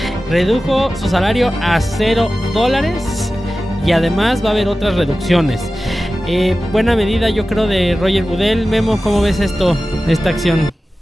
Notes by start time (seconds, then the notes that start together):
Already playing: E1 G3 C4 G4 C5
0.00 E1 E2 E3 G3 C4 G4 C5
0.13 E2 G3 C4 F4 A#4
0.26 E1 E2 G3 C4 G4 C5
0.38 E2 G3 C4 G4 C5
0.51 E1 E2 G3 C4 F4 A#4 C5, taiko high
0.64 E2 E3 G3 C4 G4 C5, taiko mid
0.76 E1 E2 G3 C4 G4 C5, taiko high
0.90 E2 G3 C4 F4 A#4, taiko low
1.01 G1 G2 D3 G3 A#3 D4 G4 A#4 D5 G5, taiko
1.15 G2 G3 D4 F4 A4
1.27 G1 G2 G3 D4 G4 A#4
1.39 G2 G3 D4 G4 A#4
1.53 G1 G2 G3 D4 F4 A4
1.65 G2 G3 D4 G4 A#4
1.78 G1 G2 G3 D4 G4 A#4, taiko
1.91 G2 G3 D4 F4 A4
2.04 G1 G2 G3 D4 G4 A#4 C6
2.17 G2 G3 D4 F4 A4
2.29 G1 G2 G3 D4 G4 A#4
2.42 G2 G3 D4 G4 A#4
2.55 G1 G2 G3 D4 F4 A4
2.67 G2 G3 D4 G4 A#4
2.79 G1 G2 G3 D4 G4 A#4, taiko
2.92 G2 G3 D4 F4 A4
3.05 G1 G2 G3 D4 G4 A#4 A#5, taiko
3.18 G2 G3 D4 F4 A4
3.30 G1 G2 G3 D4 G4 A#4
3.43 G2 G3 D4 G4 A#4
3.56 G1 G2 G3 D4 F4 A4
3.69 G2 G3 D4 G4 A#4
3.81 G1 G2 G3 D4 G4 A#4 G5, taiko
3.94 G2 G3 D4 F4 A4
4.06 G1 G2 G3 D4 G4 A#4
4.20 G2 G3 D4 F4 A4
4.32 G1 G2 G3 D4 G4 A#4
4.44 G2 G3 D4 G4 A#4
4.57 G1 G2 G3 D4 F4 A4 D5, taiko low-mid
4.70 G2 G3 D4 G4 A#4, taiko low-mid
4.83 G1 G2 G3 D4 G4 A#4, taiko
4.96 G2 G3 D4 F4 A4
5.08 F1 F2 C3 G3 C4 F4 G4 C5 F5, taiko
5.21 F2 G3 F4 A#4
5.33 F1 F2 G3 F4 G4 C5
5.47 F2 G3 F4 G4 C5
5.59 F1 F2 F3 G3 F4 A#4
5.72 F2 G3 F4 G4 C5
5.85 F1 F2 G3 F4 G4 C5, taiko
5.98 F2 G3 F4 A#4
6.10 F1 F2 G3 F4 G4 C5 A5
6.23 F2 G3 F4 A#4
6.36 F1 F2 G3 F4 G4 C5
6.48 F2 G3 F4 G4 C5
6.61 F1 F2 G3 F4 A#4 G5, taiko low-mid
6.73 F2 F3 G3 F4 G4 C5, taiko low-mid
6.86 F1 F2 G3 F4 G4 C5, taiko
7.00 F2 G3 F4 A#4
7.12 F1 F2 G3 F4 G4 C5 F5, taiko, cymbal swell
7.25 F2 G3 F4 A#4
7.37 F1 F2 G3 F4 G4 C5
7.50 F2 G3 F4 G4 C5
7.63 F1 F2 F3 G3 F4 A#4
7.76 F2 G3 F4 G4
7.80 C5
7.88 F1 F2 G3 F4 G4 C5, taiko
8.02 F2 G3 F4 A#4
8.14 F1 F2 G3 F4 G4 C5
8.27 F2 G3 F4 A#4
8.39 F1 F2 G3 F4 G4 C5
8.52 F2 G3 F4 G4 C5
8.64 F1 F2 G3 F4 A#4 D6, taiko mid
8.77 F2 F3 G3 F4 G4 C5, taiko low-mid
8.90 F1 F2 G3 F4 G4 C5, taiko low-mid
9.03 F2 G3 F4 A#4, taiko low
9.14 D1 D2 A2 F3 A3 D4 F4 A4 D5 F6, taiko, impact
9.28 D2 E3
9.41 D2 F3
9.53 D2 F3
9.66 D2 D3 E3
9.79 D2 F3
9.92 D2 F3, taiko
10.05 D2 E3
10.17 D2 F3 A6
10.31 D2 E3
10.43 D2 F3
10.55 D2 F3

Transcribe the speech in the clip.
Redujo su salario a cero dólares y además va a haber otras reducciones. Eh, buena medida, yo creo, de Roger Goodell. Memo, ¿cómo ves esto, esta acción?